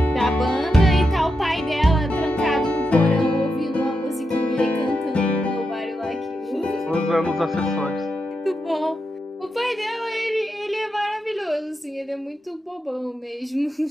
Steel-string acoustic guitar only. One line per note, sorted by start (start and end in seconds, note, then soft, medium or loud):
0.00 0.19 D4 soft
0.00 0.19 F#4 soft
0.00 0.20 A4 medium
0.20 0.47 A3 medium
0.20 0.47 D4 medium
0.20 0.47 F#4 medium
0.20 0.46 A4 medium
0.47 0.74 D4 soft
0.47 0.74 F#4 medium
0.47 0.74 A4 soft
0.74 1.01 D3 medium
0.74 1.02 A3 medium
0.74 1.02 D4 medium
0.74 1.01 F#4 medium
0.74 1.00 A4 medium
1.01 1.57 D4 soft
1.01 1.56 F#4 soft
1.01 1.56 A4 soft
1.56 2.11 D4 soft
1.56 2.10 F#4 soft
1.56 2.10 A4 soft
2.10 2.37 D4 soft
2.10 2.37 F#4 medium
2.10 2.38 A4 medium
2.37 2.65 A3 medium
2.37 2.65 D4 medium
2.37 2.64 F#4 medium
2.37 2.63 A4 medium
2.64 2.92 D4 soft
2.64 2.92 F#4 medium
2.64 2.92 A4 medium
2.91 3.19 A2 medium
2.91 3.19 E3 medium
2.91 3.20 A3 medium
2.91 3.19 C4 medium
2.91 3.18 E4 medium
2.91 3.18 B4 medium
3.19 3.75 A3 soft
3.19 3.74 C4 soft
3.19 3.73 E4 medium
3.19 3.73 B4 soft
3.74 4.31 A3 soft
3.74 4.30 C4 soft
3.74 4.30 E4 soft
3.74 4.30 B4 soft
4.30 4.56 A3 soft
4.30 4.57 C4 soft
4.30 4.57 E4 soft
4.30 4.58 B4 medium
4.57 4.86 A3 soft
4.57 4.86 C4 medium
4.57 4.86 E4 medium
4.57 4.85 B4 medium
4.86 5.15 D4 soft
4.86 5.15 G4 soft
4.86 5.15 B4 soft
5.15 5.43 G3 medium
5.15 5.44 D4 medium
5.15 5.44 G4 medium
5.15 5.42 B4 medium
5.43 6.04 D4 soft
5.43 6.03 G4 soft
5.43 6.02 B4 soft
6.03 6.65 D4 soft
6.03 6.64 G4 soft
6.03 6.63 B4 soft
6.63 6.92 D4 soft
6.63 6.93 G4 soft
6.63 6.93 B4 soft
6.93 7.24 G3 medium
6.93 7.25 D4 medium
6.93 7.24 G4 soft
6.93 7.23 B4 medium
7.24 7.57 D4 soft
7.24 7.56 G4 soft
7.24 7.56 B4 soft
7.53 12.41 G3 medium
7.58 12.46 D4 medium
7.58 12.50 G4 medium
7.65 12.53 B4 medium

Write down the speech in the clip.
da banda e tá o pai dela trancado no porão ouvindo uma musiquinha e cantando Nobody Like You. Usando os acessórios. muito bom. O pai dela, ele, ele é maravilhoso, assim, ele é muito bobão mesmo.